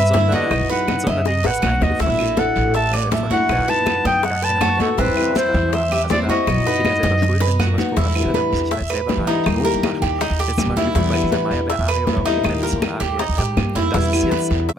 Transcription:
Already playing: G2 B4 E5
0.14 E3 G3 B3 E4, high bongo, low bongo, high conga, short guiro
0.32 E3 G3 B3 E4 F#4 D#5, high bongo, high conga, short guiro
0.51 B1 B2 F#3 B3 D#4 F#4, high bongo, high conga, long guiro, claves
0.60 F#2
0.69 F#3 B3 D#4 F#4 B4 F#5, high bongo, high conga
0.88 high bongo, high conga, short guiro, claves
1.07 F#2 D#5 E5, high bongo, high conga, short guiro
1.25 D#5, muted steel-string acoustic guitar stroke, high bongo, high conga, long guiro
1.44 A1 B4 F#5, high bongo, high conga
1.62 B1 F#3 B3 D#4 F#4, low bongo, high conga, short guiro, claves
1.81 D#2 F#3 B3 D#4 F#4 D#5, low bongo, high conga, short guiro
2.00 D2 D3 F#3 A3 D4 E4 E5, high bongo, high conga, long guiro
2.09 A1
2.19 F#3 A3 D4 E4, high bongo, high conga, claves
2.37 A4 F#5, high bongo, high conga, short guiro
2.56 A1, high bongo, high conga, short guiro
2.74 E5 A5, muted steel-string acoustic guitar stroke, high bongo, high conga, long guiro
2.93 D5, high conga, claves
3.11 F#3 A3 D4 E4, high bongo, low bongo, high conga, short guiro
3.30 F#3 A3 D4 E4 F#4 F#5, high bongo, high conga, short guiro
3.49 B1 B2 F#3 B3 D#4 F#4, high bongo, high conga, long guiro, claves
3.58 F#2
3.68 F#3 B3 D#4 F#4 B4 A5, high bongo, high conga
3.86 high bongo, high conga, short guiro, claves
4.05 F#2 D#5 G5, high bongo, high conga, short guiro
4.23 F#5, muted steel-string acoustic guitar stroke, high bongo, high conga, long guiro
4.42 B4 A5, high conga
4.61 F#3 B3 D#4 F#4, high bongo, low bongo, high conga, short guiro, claves
4.79 F#3 B3 D#4 F#4 A4, high bongo, high conga, short guiro
4.97 A1 E3 G3 C4 E4 B4, high bongo, long guiro
5.07 E2
5.15 G3 C4 E4, high bongo, high conga, claves
5.36 E4 C5, high bongo, high conga, short guiro
5.54 E2, high bongo, high conga, short guiro
5.72 C5 E5, muted steel-string acoustic guitar stroke, high bongo, high conga, long guiro
5.92 G4 E5, high conga, claves
6.10 E3 G3 C4 E4 D5, high bongo, low bongo, high conga, short guiro
6.29 G3 C4 E4 F#4 D#5, high bongo, high conga, short guiro
6.47 B1 B2 F#3 B3 D#4 F#4, high bongo, high conga, long guiro, claves
6.57 F#2
6.66 F#3 B3 D#4 F#4 B4, high bongo, high conga
6.85 high bongo, high conga, short guiro, claves
7.03 F#2 D#5, high bongo, high conga, short guiro
7.22 muted steel-string acoustic guitar stroke, low bongo, high conga, long guiro
7.40 B4, low bongo, high conga
7.60 F#3 B3 D#4 F#4, low bongo, high conga, short guiro, claves
7.78 F#3 B3 D#4 F#4, low bongo, high conga, short guiro
7.96 E2 B2 D3 G3 B3 E4, high bongo, high conga, long guiro
8.15 D3 G3 B3 E4, high bongo, high conga, claves
8.25 E3
8.34 B4, high bongo, high conga, short guiro
8.52 E2, high bongo, high conga, short guiro
8.71 E5, muted steel-string acoustic guitar stroke, high bongo, high conga, long guiro
8.80 E2
8.90 B4, high bongo, high conga, claves
9.09 D3 G3 B3 E4, high bongo, low bongo, high conga, short guiro
9.18 E3
9.27 D3 G3 B3 D#4 E4, short guiro
9.46 D#2 D#3 G3 A#3 D#4 G4, high bongo, high conga, long guiro, claves
9.64 G3 A#3 D#4 G4 A#4, high bongo, high conga
9.74 D#3
9.83 high bongo, high conga, short guiro, claves
10.02 D#2 G4, high bongo, high conga, short guiro
10.21 D#4, muted steel-string acoustic guitar stroke, high bongo, high conga, long guiro
10.30 D#2
10.39 G4, high bongo, high conga
10.57 G3 A#3 D#4 G4, high bongo, low bongo, high conga, short guiro, claves
10.67 D#2
10.76 G3 A#3 D#4 E4 G4, high conga, short guiro
10.95 E2 B2 D3 G3 B3 E4, high bongo, high conga, long guiro
11.13 D3 G3 B3 E4, high bongo, high conga, claves
11.23 E3
11.32 B4, high bongo, high conga, short guiro
11.51 E2, high bongo, high conga, short guiro
11.70 E5, muted steel-string acoustic guitar stroke, high bongo, high conga, long guiro
11.79 E2
11.88 B4, high bongo, high conga, claves
12.07 D3 G3 B3 E4, high bongo, low bongo, high conga, short guiro
12.17 E2
12.26 D3 G3 B3 D#4 E4, short guiro
12.44 D#2 D#3 G3 A#3 D#4 G4, high bongo, high conga, long guiro, claves
12.63 G3 A#3 D#4 G4 A#4, high bongo, high conga
12.72 D#3
12.82 high bongo, high conga, short guiro, claves
13.00 D#2 G4, high bongo, high conga, short guiro
13.19 D#4, muted steel-string acoustic guitar stroke, high bongo, high conga, long guiro
13.29 D#2
13.38 A2 G4, high bongo, high conga
13.57 G2 G3 A#3 D#4 G4, high bongo, low bongo, high conga, short guiro, claves
13.75 F2 G3 A#3 D#4 E4 G4, high conga, short guiro
13.94 E2 B2 D3 G3 B3 E4, high bongo, high conga, long guiro
14.13 D3 G3 B3 E4, high bongo, high conga, claves
14.22 E3
14.31 B4, high bongo, high conga, short guiro
14.50 E2, high bongo, high conga, short guiro
14.69 E5, muted steel-string acoustic guitar stroke, high bongo, high conga, long guiro

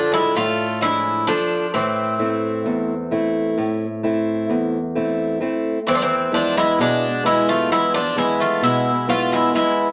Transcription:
Already playing: D3 F3 D4 F4 A4
0.12 G#3 E4
0.35 A2 A3 F4
0.81 F3 G#3 D4 E4
1.27 F3 D4 F4 A4
1.74 A2 E3 C4
2.19 A3 C4 E4
2.66 E2
3.11 A3 C4 E4
3.58 A2
4.03 A3 C4 E4
4.49 E2
4.95 A3 C4 E4
5.40 A3 C4 E4
5.87 E2 E3 C4
5.94 F3 D4
6.02 E3 C4
6.32 F3 G#3 B3 D4 E4
6.57 G#3 E4
6.78 B2 G#3 D4
7.24 G#3 B3 E4
7.49 A3 F4
7.70 E2 G#3 E4
7.94 F3 D4
8.16 G#3 B3 E4
8.40 A3 F4
8.62 B2 G#3 E4
9.07 G#3 A3 B3 E4 F4
9.32 G#3 E4
9.54 G#3 B3 E4

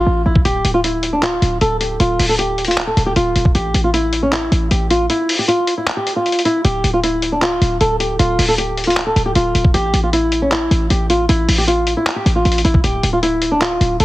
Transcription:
Already playing: F4
0.06 A1
0.26 A1 E4
0.35 kick
0.45 D1 G4, closed hi-hat
0.64 D1, closed hi-hat
0.74 F4
0.84 E4, closed hi-hat
1.03 closed hi-hat
1.13 D4
1.22 F4, clap, closed hi-hat
1.42 D1, closed hi-hat
1.61 D1 A4, closed hi-hat
1.80 G4, closed hi-hat
2.00 D1 F4, closed hi-hat
2.19 D1, open hi-hat
2.29 A4
2.39 G4, closed hi-hat
2.58 closed hi-hat
2.65 F4, closed hi-hat
2.71 closed hi-hat
2.77 clap
2.87 A4
2.97 D1, closed hi-hat
3.06 G4
3.16 D1 F4, closed hi-hat
3.36 D1, closed hi-hat
3.45 kick
3.55 A1 G4, closed hi-hat
3.74 A1, closed hi-hat
3.84 F4
3.94 E4, closed hi-hat
4.13 closed hi-hat
4.23 C#4
4.32 E4, clap, closed hi-hat
4.52 A1, closed hi-hat
4.71 A1 G4, closed hi-hat
4.90 F4, closed hi-hat
5.10 E4, closed hi-hat
5.29 open hi-hat
5.39 G4
5.48 F4, closed hi-hat
5.67 closed hi-hat
5.78 E4
5.87 clap, closed hi-hat
5.97 G4
6.07 closed hi-hat
6.16 F4
6.26 closed hi-hat
6.32 closed hi-hat
6.39 closed hi-hat
6.45 E4, closed hi-hat
6.65 D1 G4, closed hi-hat
6.84 D1, closed hi-hat
6.94 F4
7.03 E4, closed hi-hat
7.22 closed hi-hat
7.32 D4
7.42 F4, clap, closed hi-hat
7.61 D1, closed hi-hat
7.81 D1 A4, closed hi-hat
8.00 G4, closed hi-hat
8.19 D1 F4, closed hi-hat
8.39 D1, open hi-hat
8.48 A4
8.58 G4, closed hi-hat
8.77 closed hi-hat
8.84 F4, closed hi-hat
8.90 closed hi-hat
8.97 clap, closed hi-hat
9.06 A4
9.16 D1, closed hi-hat
9.26 G4
9.35 D1 F4, closed hi-hat
9.55 D1, closed hi-hat
9.65 kick
9.74 A1 G4, closed hi-hat
9.94 A1, closed hi-hat
10.03 F4
10.13 E4, closed hi-hat
10.32 closed hi-hat
10.42 C#4
10.52 E4, clap, closed hi-hat
10.71 A1, closed hi-hat
10.90 A1 G4, closed hi-hat
11.10 F4, closed hi-hat
11.29 A1 E4, closed hi-hat
11.48 A1, open hi-hat
11.58 G4
11.67 F4, closed hi-hat
11.87 closed hi-hat
11.97 E4
12.06 clap, closed hi-hat
12.16 G4
12.26 A1, closed hi-hat
12.36 F4
12.45 A1, closed hi-hat
12.52 closed hi-hat
12.58 closed hi-hat
12.64 A1 E4, closed hi-hat
12.74 kick
12.84 D1 G4, closed hi-hat
13.03 D1, closed hi-hat
13.13 F4
13.23 E4, closed hi-hat
13.42 closed hi-hat
13.52 D4
13.61 F4, clap, closed hi-hat
13.81 D1, closed hi-hat
14.00 D1 A4, closed hi-hat

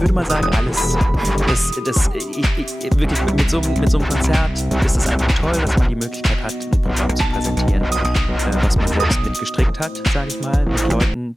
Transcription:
Already playing: E1 E4 G4
0.06 A4, kick, closed hi-hat, shaker
0.19 E1
0.30 D#6, open hi-hat, shaker
0.42 E1 D#6, closed hi-hat, shaker
0.53 kick, clap, closed hi-hat, shaker
0.66 E1
0.77 B5, open hi-hat, shaker
0.90 closed hi-hat, shaker
1.01 kick, closed hi-hat, shaker
1.14 G1, kick
1.25 open hi-hat, shaker
1.38 closed hi-hat, shaker
1.48 E1 D#6, kick, clap, closed hi-hat, shaker
1.62 shaker
1.72 open hi-hat, shaker
1.85 closed hi-hat, shaker
1.96 C2 C4 E5, kick, closed hi-hat, shaker
2.20 open hi-hat, shaker
2.33 closed hi-hat, shaker
2.44 kick, clap, closed hi-hat, shaker
2.68 open hi-hat, shaker
2.81 closed hi-hat, shaker
2.91 kick, closed hi-hat, shaker
3.04 C2
3.15 open hi-hat, shaker
3.28 C2, closed hi-hat, shaker
3.39 kick, clap, closed hi-hat, shaker
3.52 shaker
3.63 open hi-hat, shaker
3.76 C2, closed hi-hat, shaker
3.87 kick, closed hi-hat, shaker
4.00 C2, shaker
4.10 open hi-hat, shaker
4.23 C2, closed hi-hat, shaker
4.34 kick, clap, closed hi-hat, shaker
4.47 C2
4.58 open hi-hat, shaker
4.71 C2, closed hi-hat, shaker
4.82 kick, closed hi-hat, shaker
4.95 kick
5.06 C2, open hi-hat, shaker
5.19 closed hi-hat, shaker
5.29 kick, clap, closed hi-hat, shaker
5.43 C2, shaker
5.54 open hi-hat, shaker
5.67 C2, closed hi-hat, shaker
5.77 B1 B3 F#4 D#5, kick, closed hi-hat, shaker
6.01 open hi-hat, shaker
6.14 closed hi-hat, shaker
6.25 kick, clap, closed hi-hat, shaker
6.49 open hi-hat, shaker
6.62 closed hi-hat, shaker
6.73 kick, closed hi-hat, shaker
6.86 B1
6.97 open hi-hat, shaker
7.09 B1, closed hi-hat, shaker
7.20 A5, kick, clap, closed hi-hat, shaker
7.33 A5, shaker
7.44 open hi-hat, shaker
7.57 B1, closed hi-hat, shaker
7.68 kick, closed hi-hat, shaker
7.81 B1
7.92 D#6, open hi-hat, shaker
8.05 B1 D#6, closed hi-hat, shaker
8.15 kick, clap, closed hi-hat, shaker
8.28 B1
8.39 open hi-hat, shaker
8.52 closed hi-hat, shaker
8.63 kick, closed hi-hat, shaker
8.76 D#2, kick
8.87 open hi-hat, shaker
9.00 D#6, closed hi-hat, shaker
9.10 B1, kick, clap, closed hi-hat, shaker
9.24 shaker
9.35 open hi-hat, shaker
9.48 closed hi-hat, shaker
9.58 A1 A3 E4 C5, kick, closed hi-hat, shaker
9.82 open hi-hat, shaker
9.95 closed hi-hat, shaker
10.06 kick, clap, closed hi-hat, shaker
10.30 open hi-hat, shaker
10.43 closed hi-hat, shaker
10.53 kick, closed hi-hat, shaker
10.67 A1
10.77 open hi-hat, shaker
10.90 A1, closed hi-hat, shaker
11.01 kick, clap, closed hi-hat, shaker

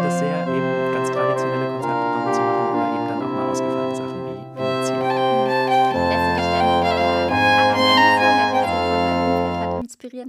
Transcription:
Already playing: F3
0.00 C4 F4 C5 F5
0.46 C3 C4 C5 E5
0.93 C4 E4
1.15 D5
1.36 C4 E4 C5 E5
1.80 A#2 D4 A#4 F5
2.26 A#3 D4 F4 G4
2.73 A#3 D4 F4 F5
3.19 C3 C4 E4 E5
3.67 C4 E4
4.14 C4 E4
4.57 C3 C4 E4 C5 E5
5.02 C4 E4 C5 G5
5.10 A5
5.17 G5
5.48 A5
5.70 G5
5.91 F2 A3 C4 F4 C5 A5
6.38 F5
6.60 G5
6.81 A3 C4 F4 C5 F5
6.85 C4
6.91 E5
6.97 F5
7.27 G#2 C4 D#4
7.31 C5 G#5
7.75 C4 C5 C6
7.97 A#5
8.20 C4 C5 G#5
8.54 G5
8.63 F2 A3 C4 F4 A4 F5
8.67 F2

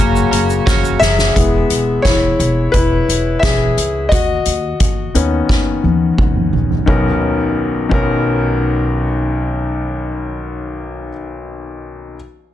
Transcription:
Already playing: F#1 C#3 F#3 C#4 F#4
0.00 A#3 A#4
0.16 shaker
0.31 F#1 C#4 F#4 A#4, closed hi-hat
0.50 shaker
0.66 F#1 F#3 C#4 F#4 A#4, kick, snare, shaker
0.85 shaker
1.00 F#1 F#4 G#4 A#4 E5, snare, shaker
1.04 C#4
1.19 snare, shaker
1.36 E1 E3 G#3 B3, kick, closed hi-hat
1.70 E1, closed hi-hat
2.02 E1 E4 C#5, kick, snare, closed hi-hat
2.39 E1, closed hi-hat
2.72 E1 E4 B4, kick, closed hi-hat
3.08 E1, closed hi-hat
3.39 E1 E5, kick, snare, closed hi-hat
3.44 G#4
3.77 C#2, closed hi-hat
4.09 D#2 F#4 D#5, kick, closed hi-hat
4.45 D#2, closed hi-hat
4.80 D#2, kick, closed hi-hat
5.14 D#2 D#3 B3 C#4, closed hi-hat
5.49 D#2, kick, snare
5.83 D#2, high tom
6.18 D#2, kick, mid tom
6.35 mid tom
6.53 A#1, floor tom
6.70 floor tom
6.86 B1 D#3 B3 C#4 A#4, kick
7.89 B1 D#3 B3 C#4, kick
7.93 A#4

